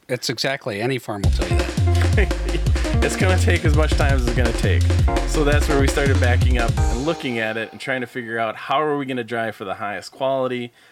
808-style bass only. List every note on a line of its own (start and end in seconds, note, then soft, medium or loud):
1.24 1.40 F1 loud
1.77 2.14 F2 medium
2.13 3.01 G#1 loud
3.20 3.55 F2 medium
3.92 4.62 F1 loud
4.63 5.00 F2 medium
4.99 5.07 G1 loud
5.08 6.04 F1 medium
6.06 6.40 F2 medium
6.51 6.67 D#1 medium
6.69 6.77 C2 loud
6.77 6.94 F1 loud